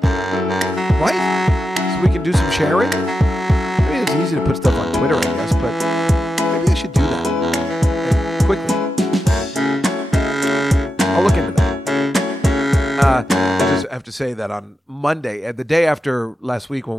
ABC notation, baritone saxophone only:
X:1
M:4/4
L:1/16
Q:1/4=104
K:F#m
V:1 name="Baritone saxophone" clef=bass
F,,3 F,,2 F,8- F,3 | F,,3 F,,2 F,8- F, z2 | E,,3 E,,2 E,8- E,3 | E,,3 E,,2 E,8- E, z2 |
F,, z C,2 z2 C,6 F,,4 | F,, z C,2 z2 C,6 F,,4 |]